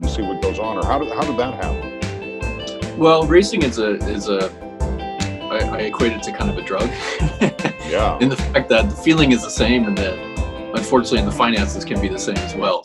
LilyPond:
<<
  \new Staff \with { instrumentName = "Honky-tonk piano" } { \time 4/4 \key c \major \tempo 4 = 151 <c'' e'' g''>8 <c'' e'' g''>8 <c'' e'' g''>8 <c'' e'' g''>8 <c'' e'' a''>8 <c'' e'' g''>8 <c'' e'' g''>8 <c'' e'' g''>8 | <c'' e'' g''>8 <c'' e'' g''>8 <c'' e''>8 <c'' e'' g''>8 <c'' e'' a''>8 <c'' e'' g''>8 <c'' e'' g''>8 <c'' e'' g''>8 | <c'' e'' g''>8 <c'' e'' g''>8 <c'' e'' g''>8 <c'' e'' g''>8 <c'' e'' g''>8 <c'' e'' g''>8 <c'' e'' g''>8 <c'' e'' g''>8 | <c'' e'' a''>8 <c'' e'' g''>8 <c'' e'' g''>8 <c'' e'' g''>8 <c'' e'' g''>8 <c'' e'' g''>8 <c'' e'' g''>8 <c'' e'' g''>8 |
<c'' f'' a''>8 <c'' f'' a''>8 <c'' f'' a''>8 <c'' f'' a''>8 <c'' f'' a''>8 <c'' f'' a''>8 <c'' f'' a''>8 <c'' f'' a''>8 | <c'' f'' a''>8 <c'' f'' a''>8 <c'' f'' a''>8 <c'' f'' a''>8 <c'' f'' a''>8 <c'' f'' a''>8 <c'' f'' a''>8 <c'' f'' a''>8 | <c'' e'' g''>8 <c'' e'' g''>8 <c'' e'' g''>8 <c'' e'' g''>8 <c'' e'' g''>8 <c'' e'' g''>8 <c'' e'' g''>8 <c'' e'' g''>8 | <b' d'' g''>8 <b' d'' a''>8 <b' d'' g''>8 <b' d'' g''>8 <b' d'' g''>8 <b' d'' g''>8 <b' d'' g''>8 <b' d'' g''>8 | }
  \new Staff \with { instrumentName = "Clean electric guitar" } { \time 4/4 \key c \major r8 g'8 d'8 e'8 g'8 a'8 e'8 g'8 | a'8 c''8 g'8 a'8 c''8 d''8 c''4~ | c''4 r2. | r8 g'8 d'8 e'8 g'8 a'8 e'8 g'8 |
a'8 c''8 g'8 a'8 c''8 d''8 c''4~ | c''4 r2 \tuplet 3/2 { f''8 c''8 ees''8 } | \tuplet 3/2 { c''8 ees''8 c''8 ees''8 c''8 c''8~ } c''2 | r2. \tuplet 3/2 { f''8 bes'8 ees''8 } | }
  \new Staff \with { instrumentName = "Steel-string acoustic guitar" } { \time 4/4 \key c \major <c e g c' e' a'>8 <g c' e' a'>8 <g c' e' a'>8 <g c' e' a'>8 <c e g c' e' a'>8 <g c' e' a'>8 <g c' a'>8 <g c' e' a'>8 | <c e g c' e' a'>8 <g c' e' a'>8 <g c' e' a'>8 <g c' e' a'>8 <c e g c' e' a'>8 <g c' e' a'>8 <g c' e' a'>8 <g c' e' a'>8 | <c e g c' e' a'>8 <g c' e' a'>8 <g c' e' a'>8 <g c' e' a'>8 <c e g c' e' a'>8 <g c' e' a'>8 <g c' e' a'>8 <g c' e' a'>8 | <c e g c' e' a'>8 <g c' e' a'>8 <g c' e' a'>8 <g c' e' a'>8 <c e g c' e' a'>8 <g c' e' a'>8 <g e' a'>8 <g c' e' a'>8 |
<d f c' f' a' c''>8 <c' f' a' c''>8 <c' f'>8 <c' f' a' c''>8 <d f c' f' a' c''>8 <c' f' a' c''>8 <c' f' a' c''>8 <c' f' a' c''>8 | <d f c' f' a' c''>8 <c' f' a' c''>8 <c' f' a' c''>8 <c' f' a' c''>8 <d f c' f' a' c''>8 <c' f' a' c''>8 <c' f' a' c''>8 <c' f' a' c''>8 | <c g a c' e' a'>8 <a c' e' a'>8 <a c' e' a'>8 <a c' e' a'>8 <c g a c' e' a'>8 <a c' e' a'>8 <a c' e' a'>8 <a c' e' a'>8 | <g b d' e' b'>8 <d' e' b'>8 <b d' e' b'>8 <d' e' b'>8 <g b d' e' b'>8 <d' e' b'>8 <b d' e' b'>8 <d' e' b'>8 | }
  \new Staff \with { instrumentName = "Clean electric guitar" } { \clef bass \time 4/4 \key c \major r1 | r1 | r1 | r1 |
r1 | r1 | <c g>8 <c g>8 <c a>8 <c a>8 <c g>8 <c g>8 <c a>8 <c a>8 | <g, d>8 <g, d>8 <g, e>8 <g, e>8 <g, d>8 <g, d>8 <g, e>8 <g, e>8 | }
  \new Staff \with { instrumentName = "Upright bass" } { \clef bass \time 4/4 \key c \major c,8 r8 e,8 r8 e,8 r8 e,8 g,8 | c,8 r8 g,8 r8 a,8 r8 a,8 r8 | c,8 r8 e,8 r8 e,8 r8 e,8 g,8 | c,8 r8 g,8 r8 a,8 r8 e,8 r8 |
f,,8 r8 a,,8 r8 a,,8 r8 a,,8 c,8 | f,,8 r8 c,8 r8 d,8 r8 b,,8 r8 | c,8 r8 e,8 r8 e,8 r8 e,8 g,8 | g,,8 r8 d,8 r8 f,8 r8 e,8 r8 | }
  \new DrumStaff \with { instrumentName = "Drums" } \drummode { \time 4/4 <hho bd>4 <hho sn>4 <hho bd>4 <hho sn>4 | <hho bd>4 <hho sn>4 <hho bd>4 <hho sn>4 | <hho bd>4 <hho sn>4 <hho bd>4 <hho sn>4 | <hho bd>4 <hho sn>4 <hho bd>4 <hho sn>4 |
<hho bd>4 <hho sn>4 <hho bd>4 <hho sn>4 | <hho bd>4 <hho sn>4 <hho bd>4 <hho sn>4 | <hho bd>4 <hho sn>4 <hho bd>4 <hho sn>4 | <hho bd>4 <hho sn>4 <hho bd>4 <hho sn>4 | }
>>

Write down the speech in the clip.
and see what goes on or how did how did that happen? Well, racing is a is a I, I equate it to kind of a drug. yeah. And the fact that the feeling is the same, and the unfortunately the finances can be the same as well.